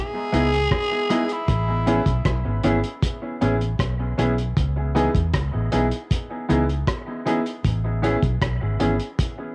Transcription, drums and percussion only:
0.34 closed hi-hat
0.53 closed hi-hat
0.71 kick, cross-stick, closed hi-hat
1.10 closed hi-hat
1.29 closed hi-hat
1.48 kick, closed hi-hat
1.87 closed hi-hat
2.06 kick, closed hi-hat
2.25 kick, cross-stick, closed hi-hat
2.64 closed hi-hat
2.84 closed hi-hat
3.03 kick, closed hi-hat
3.42 closed hi-hat
3.61 closed hi-hat
3.79 kick, cross-stick, closed hi-hat
4.19 closed hi-hat
4.38 closed hi-hat
4.57 kick, closed hi-hat
4.96 closed hi-hat
5.15 kick, closed hi-hat
5.34 kick, cross-stick, closed hi-hat
5.72 closed hi-hat
5.91 closed hi-hat
6.11 kick, closed hi-hat
6.50 closed hi-hat
6.69 closed hi-hat
6.88 kick, cross-stick, closed hi-hat
7.27 closed hi-hat
7.46 closed hi-hat
7.65 kick, closed hi-hat
8.04 closed hi-hat
8.23 kick, closed hi-hat
8.42 kick, cross-stick, closed hi-hat
8.80 closed hi-hat
9.00 closed hi-hat
9.19 kick, closed hi-hat

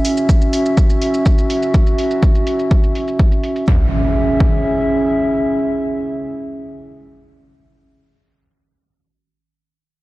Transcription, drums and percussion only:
0.05 open hi-hat, shaker
0.17 shaker
0.29 kick, shaker
0.41 shaker
0.53 open hi-hat, shaker
0.66 shaker
0.77 kick, shaker
0.90 shaker
1.02 open hi-hat
1.14 shaker
1.26 kick, shaker
1.38 shaker
1.50 open hi-hat, shaker
1.63 shaker
1.74 kick, shaker
1.87 shaker
1.98 open hi-hat, shaker
2.11 shaker
2.23 kick, shaker
2.35 shaker
2.47 open hi-hat, shaker
2.59 shaker
2.71 kick, shaker
2.84 shaker
2.95 open hi-hat
3.08 shaker
3.19 kick, shaker
3.32 shaker
3.44 open hi-hat, shaker
3.56 open hi-hat, shaker
3.68 kick
4.40 kick

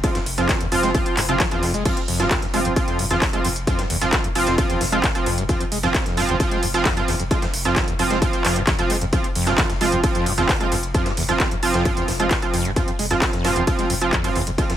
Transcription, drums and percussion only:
0.04 kick, closed hi-hat, ride
0.15 snare, closed hi-hat
0.26 open hi-hat, ride
0.38 snare, closed hi-hat
0.49 kick, snare, clap, closed hi-hat, ride
0.61 closed hi-hat, ride
0.72 open hi-hat, ride
0.83 snare, closed hi-hat
0.95 kick, closed hi-hat, ride
1.06 closed hi-hat
1.17 snare, clap, open hi-hat, ride
1.29 closed hi-hat
1.40 kick, snare, clap, closed hi-hat, ride
1.51 closed hi-hat, ride
1.63 open hi-hat, ride
1.74 closed hi-hat
1.85 kick, closed hi-hat, ride, crash
1.97 closed hi-hat, ride
2.08 open hi-hat, ride
2.20 snare, closed hi-hat
2.31 kick, snare, clap, closed hi-hat, ride
2.42 snare, closed hi-hat
2.54 open hi-hat, ride
2.65 closed hi-hat
2.76 kick, closed hi-hat, ride
2.88 closed hi-hat
2.99 open hi-hat, ride
3.11 snare, closed hi-hat
3.22 kick, snare, clap, closed hi-hat, open hi-hat
3.33 closed hi-hat
3.45 open hi-hat, ride
3.56 closed hi-hat
3.67 kick, closed hi-hat, ride
3.79 snare, closed hi-hat
3.90 open hi-hat, ride
4.01 snare, closed hi-hat
4.13 kick, snare, clap, closed hi-hat, ride
4.24 closed hi-hat, ride
4.35 open hi-hat, ride
4.47 snare, closed hi-hat
4.58 kick, closed hi-hat, ride
4.70 closed hi-hat
4.81 snare, open hi-hat, ride
4.92 closed hi-hat
5.04 kick, snare, clap, closed hi-hat, ride
5.15 closed hi-hat, ride
5.26 open hi-hat, ride
5.38 closed hi-hat
5.49 kick, closed hi-hat, ride
5.60 closed hi-hat, ride
5.72 open hi-hat, ride
5.83 snare, closed hi-hat
5.94 kick, snare, clap, closed hi-hat, ride
6.06 snare, closed hi-hat
6.17 open hi-hat, ride
6.29 closed hi-hat
6.40 kick, closed hi-hat, ride
6.51 closed hi-hat
6.63 open hi-hat, ride
6.74 snare, closed hi-hat
6.85 kick, snare, clap, closed hi-hat, open hi-hat
6.97 closed hi-hat
7.08 open hi-hat, ride
7.20 closed hi-hat
7.31 kick, closed hi-hat, ride
7.42 snare, closed hi-hat
7.54 open hi-hat, ride
7.65 snare, closed hi-hat
7.76 kick, snare, clap, closed hi-hat, ride
7.88 closed hi-hat, ride
7.99 open hi-hat, ride
8.10 snare, closed hi-hat
8.22 kick, closed hi-hat, ride
8.33 closed hi-hat
8.45 snare, clap, open hi-hat, ride
8.56 closed hi-hat
8.67 kick, snare, clap, closed hi-hat, ride
8.79 closed hi-hat, ride
8.90 open hi-hat, ride
9.01 closed hi-hat
9.13 kick, closed hi-hat, ride
9.24 closed hi-hat, ride
9.35 open hi-hat, ride
9.47 snare, closed hi-hat
9.58 kick, snare, clap, closed hi-hat, ride
9.70 snare, closed hi-hat
9.81 open hi-hat, ride
9.92 closed hi-hat
10.04 kick, closed hi-hat, ride
10.15 closed hi-hat
10.26 open hi-hat, ride
10.38 snare, closed hi-hat
10.49 kick, snare, clap, closed hi-hat, open hi-hat
10.60 closed hi-hat
10.72 open hi-hat, ride
10.83 closed hi-hat
10.94 kick, closed hi-hat, ride
11.06 snare, closed hi-hat
11.17 open hi-hat, ride
11.29 snare, closed hi-hat
11.40 kick, snare, clap, closed hi-hat, ride
11.51 closed hi-hat, ride
11.63 open hi-hat, ride
11.74 snare, closed hi-hat
11.85 kick, closed hi-hat, ride
11.97 closed hi-hat
12.08 snare, open hi-hat, ride
12.20 closed hi-hat
12.31 kick, snare, clap, closed hi-hat, ride
12.42 closed hi-hat, ride
12.54 open hi-hat, ride
12.65 closed hi-hat
12.76 kick, closed hi-hat, ride
12.88 closed hi-hat, ride
12.99 open hi-hat, ride
13.11 snare, closed hi-hat
13.22 kick, snare, clap, closed hi-hat, ride
13.33 snare, closed hi-hat
13.45 snare, open hi-hat, ride
13.56 closed hi-hat
13.67 kick, closed hi-hat, ride
13.79 closed hi-hat
13.90 open hi-hat, ride
14.01 closed hi-hat, ride
14.13 kick, clap, closed hi-hat, ride
14.24 closed hi-hat, ride
14.35 open hi-hat, ride
14.47 closed hi-hat, ride
14.58 kick, closed hi-hat, ride
14.70 snare, closed hi-hat

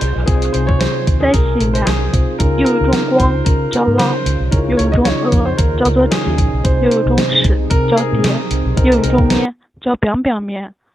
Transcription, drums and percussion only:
0.01 closed hi-hat
0.28 kick, closed hi-hat
0.42 closed hi-hat
0.54 closed hi-hat
0.69 kick
0.81 snare, closed hi-hat
1.07 kick, closed hi-hat
1.34 kick, closed hi-hat
1.60 closed hi-hat
1.75 closed hi-hat
1.87 snare, closed hi-hat
2.13 kick, closed hi-hat
2.40 kick, closed hi-hat
2.66 closed hi-hat
2.93 snare, closed hi-hat
3.20 kick, closed hi-hat
3.46 kick, closed hi-hat
3.73 closed hi-hat
3.99 snare, closed hi-hat
4.26 closed hi-hat
4.52 kick, closed hi-hat
4.79 closed hi-hat
4.94 kick
5.05 snare, closed hi-hat
5.32 kick, closed hi-hat
5.58 kick, closed hi-hat
5.85 closed hi-hat
6.12 snare, closed hi-hat
6.38 kick, closed hi-hat
6.65 kick, closed hi-hat
6.91 closed hi-hat
7.18 snare, closed hi-hat
7.44 kick, closed hi-hat
7.71 kick, closed hi-hat
7.97 closed hi-hat
8.24 snare, closed hi-hat
8.51 closed hi-hat
8.77 kick, closed hi-hat
8.92 closed hi-hat
9.04 closed hi-hat
9.18 kick
9.30 snare, closed hi-hat

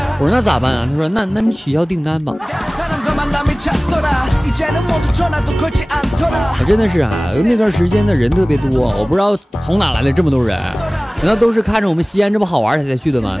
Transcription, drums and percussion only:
2.68 snare
2.91 snare
3.08 snare
3.31 snare
3.48 snare
3.72 snare
3.89 snare
4.12 snare
4.28 closed hi-hat, cabasa
4.51 closed hi-hat
4.68 closed hi-hat, cabasa
4.92 closed hi-hat, cabasa
5.09 kick, cross-stick, closed hi-hat
5.32 closed hi-hat, cabasa
5.49 closed hi-hat, cabasa
5.72 closed hi-hat
5.89 closed hi-hat, cabasa
6.13 closed hi-hat, cabasa
6.29 closed hi-hat, cabasa
6.53 closed hi-hat
6.69 kick, cross-stick, closed hi-hat
6.93 closed hi-hat, cabasa
7.11 open hi-hat, cabasa
7.33 closed hi-hat
7.51 closed hi-hat, cabasa
7.74 closed hi-hat
7.91 closed hi-hat, cabasa
8.14 closed hi-hat, cabasa
8.31 kick, cross-stick, closed hi-hat
8.54 closed hi-hat, cabasa
8.71 closed hi-hat, cabasa
8.96 closed hi-hat
9.12 closed hi-hat, cabasa
9.35 closed hi-hat, cabasa
9.52 closed hi-hat, cabasa
9.77 closed hi-hat
9.94 kick, cross-stick, closed hi-hat
10.17 closed hi-hat, cabasa
10.34 open hi-hat, cabasa
10.57 closed hi-hat
10.74 closed hi-hat, cabasa
10.98 closed hi-hat

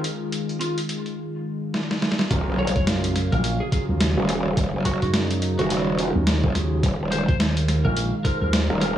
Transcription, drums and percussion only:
0.04 closed hi-hat
0.32 closed hi-hat
0.49 closed hi-hat
0.61 closed hi-hat
0.78 closed hi-hat
0.89 closed hi-hat
1.06 closed hi-hat
1.74 snare
1.91 snare
2.02 snare
2.12 snare
2.19 snare
2.21 snare
2.31 kick, closed hi-hat
2.67 closed hi-hat
2.76 kick, closed hi-hat
2.87 snare, closed hi-hat
3.04 closed hi-hat
3.16 snare, closed hi-hat
3.32 closed hi-hat
3.44 closed hi-hat
3.72 kick, closed hi-hat
4.01 snare, closed hi-hat
4.29 snare, closed hi-hat
4.57 kick, closed hi-hat
4.85 kick, closed hi-hat
5.02 closed hi-hat
5.14 snare, closed hi-hat
5.31 closed hi-hat
5.42 closed hi-hat
5.59 closed hi-hat
5.70 snare, closed hi-hat
5.99 closed hi-hat
6.27 snare, closed hi-hat
6.44 kick
6.55 snare, closed hi-hat
6.83 kick, closed hi-hat
7.12 closed hi-hat
7.29 kick, closed hi-hat
7.40 snare, closed hi-hat
7.57 closed hi-hat
7.68 snare, closed hi-hat
7.97 closed hi-hat
8.25 kick, closed hi-hat
8.53 snare, closed hi-hat
8.81 snare, closed hi-hat

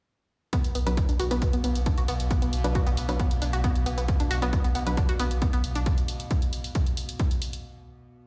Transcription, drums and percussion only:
0.53 kick, closed hi-hat
0.64 closed hi-hat
0.75 open hi-hat
0.87 closed hi-hat
0.97 kick, closed hi-hat
1.09 closed hi-hat
1.20 open hi-hat
1.31 closed hi-hat
1.42 kick, closed hi-hat
1.53 closed hi-hat
1.64 open hi-hat
1.75 closed hi-hat
1.86 kick, closed hi-hat
1.98 closed hi-hat
2.08 open hi-hat
2.20 closed hi-hat
2.31 kick, closed hi-hat
2.42 closed hi-hat
2.53 open hi-hat
2.64 closed hi-hat
2.75 kick, closed hi-hat
2.87 closed hi-hat
2.97 open hi-hat
3.09 open hi-hat
3.20 kick, closed hi-hat
3.31 closed hi-hat
3.42 open hi-hat
3.53 closed hi-hat
3.64 kick, closed hi-hat
3.76 closed hi-hat
3.86 open hi-hat
3.98 closed hi-hat
4.08 kick, closed hi-hat
4.20 closed hi-hat
4.31 open hi-hat
4.42 closed hi-hat
4.53 kick, closed hi-hat
4.64 closed hi-hat
4.75 open hi-hat
4.87 closed hi-hat
4.97 kick, closed hi-hat
5.09 closed hi-hat
5.20 open hi-hat
5.31 closed hi-hat
5.42 kick, closed hi-hat
5.53 closed hi-hat
5.64 open hi-hat
5.75 closed hi-hat
5.86 kick, closed hi-hat
5.98 closed hi-hat
6.08 open hi-hat
6.20 closed hi-hat
6.31 kick, closed hi-hat
6.42 closed hi-hat
6.53 open hi-hat
6.64 open hi-hat
6.75 kick, closed hi-hat
6.86 closed hi-hat
6.97 open hi-hat
7.09 closed hi-hat
7.20 kick, closed hi-hat
7.31 closed hi-hat
7.42 open hi-hat
7.53 closed hi-hat

